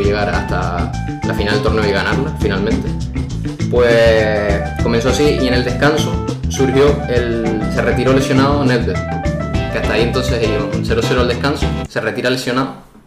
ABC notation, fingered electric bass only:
X:1
M:4/4
L:1/16
Q:1/4=101
K:Am
V:1 name="Fingered electric bass" clef=bass
A,,,3 C,,2 z A,,, z A,,2 z E,,3 D,,2 | A,,,3 C,,2 z A,,, z A,,2 z E,,3 D,,2 | A,,,3 C,,2 z A,,, z A,,2 z E,,3 D,,2 | A,,,3 C,,2 z A,,, z A,,2 z E,,3 D,,2 |
A,,,3 C,,2 z A,,, z A,,2 z E,,3 D,,2 |]